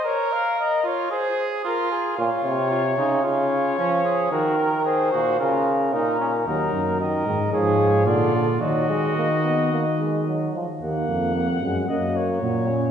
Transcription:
X:1
M:4/4
L:1/8
Q:1/4=112
K:Bbm
V:1 name="Trumpet"
d f e d c z B A | d4 d4 | B2 c2 B2 B2 | [K:Ebm] B2 e2 d2 =d2 |
e6- e z | g4 e d3 |]
V:2 name="Trumpet"
B3 F A2 F2 | F2 F E F2 D A | G B A G F z E D | [K:Ebm] E2 B2 A2 F2 |
G6- G z | z8 |]
V:3 name="Euphonium" clef=bass
z8 | B,, C,2 D, D,2 F,2 | E,3 B,, D,2 B,,2 | [K:Ebm] G,2 E, E, F,2 =D, D, |
G, A, B, C B, A, G, F, | B,2 B, A, B,2 G, D |]
V:4 name="Bass trombone" clef=bass
z8 | z8 | z8 | [K:Ebm] E,, G,,2 A,, A,,2 B,,2 |
E,6- E, z | E,, F,,2 G,, G,,2 B,,2 |]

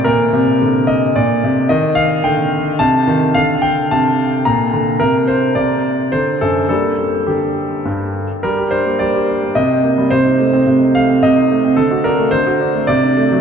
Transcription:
X:1
M:3/4
L:1/16
Q:1/4=108
K:Gm
V:1 name="Grand piano"
B6 e2 d4 | e2 f2 g4 a4 | f2 g2 a4 b4 | B2 c2 d4 c2 A2 |
A4 G6 z2 | B2 c2 d4 e4 | c6 f2 e4 | A2 B2 c4 d4 |]
V:2 name="Grand piano" clef=bass
B,,2 C,2 D,4 B,,2 C,2 | E,4 D,4 C,2 E,2 | D,4 C,4 B,,2 D,2 | C,4 C,4 D,2 ^F,,2 |
[G,B,D]4 D,4 G,,4 | G, G D B, G, G D B, C, C B, G, | C, E A, C C, E A, C C, E A, C | D, ^F D A, D, F D A, C, D A, ^F, |]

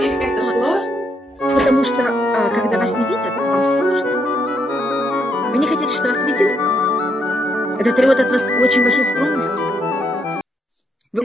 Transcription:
X:1
M:6/8
L:1/16
Q:3/8=92
K:Bdor
V:1 name="Flute"
f8- f2 z2 | c'4 b2 ^a4 g2 | f2 a4 c'4 f'2 | f'2 d'2 e'2 ^d'4 c'2 |
b2 d'4 f'2 a'2 b'2 | [K:Glyd] d'4 e'2 f'4 z2 | g'6 b'6 | g'2 e'2 b2 a2 f2 g2 |]
V:2 name="Oboe"
a8- a2 z2 | c4 B2 ^A4 G2 | F2 A4 c4 f2 | B d B d B d ^A c A c A c |
d B d B d B d B d B d B | [K:Glyd] f d f d f d f d f d f d | d B d B d B d B d B d B | G B G B G B e c e c e c |]
V:3 name="Clarinet"
F8- F2 z2 | C4 B,2 ^A,4 G,2 | F,2 A,4 C4 F2 | F D F D F D E C E C E C |
D F D F D F D F D F D F | [K:Glyd] D F D F D F D F D F D F | D B, D B, D B, D B, D B, D B, | E G E G E G E C E C E C |]
V:4 name="French horn"
C8- C2 z2 | C4 B,2 ^A,4 G,2 | F,2 A,4 C4 F2 | D B, D B, D B, C ^A, C A, C A, |
F, B, F, B, F, B, F, B, F, B, F, B, | [K:Glyd] F, A, F, A, F, A, F, A, F, A, F, A, | B, G, B, G, B, G, B, G, B, G, B, G, | E, G, E, G, E, G, E, G, E, G, E, G, |]
V:5 name="Bassoon" clef=bass
F,,8- F,,2 z2 | C,4 B,,2 ^A,,4 G,,2 | F,,2 A,,4 C,4 F,2 | B,,6 C,6 |
D,12- | [K:Glyd] D,12 | G,,12 | E,,8- E,,2 z2 |]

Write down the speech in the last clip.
есть какая-то сложность. Потому что, а, когда вас не видят, вам сложно. Вы не хотите, чтобы вас видели? Это требует от вас очень большой скромности. Вы